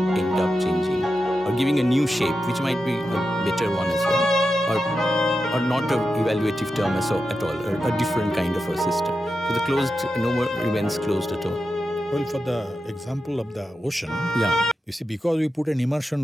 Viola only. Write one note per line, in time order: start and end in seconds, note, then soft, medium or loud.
0.00 2.19 F#4 medium
2.23 2.71 F4 medium
2.70 3.16 G4 medium
3.14 3.61 A#4 medium
3.60 4.97 C#5 medium
4.98 5.46 C5 medium
5.44 5.93 A#4 medium
5.92 6.39 G#4 medium
6.38 6.87 G4 medium
6.86 7.82 F4 medium
7.82 8.32 D#4 medium
8.31 8.80 G4 medium
8.79 9.28 G#4 medium
9.27 9.79 A#4 medium
9.77 10.83 C5 medium
10.84 13.52 G#4 medium
14.08 14.71 A#4 loud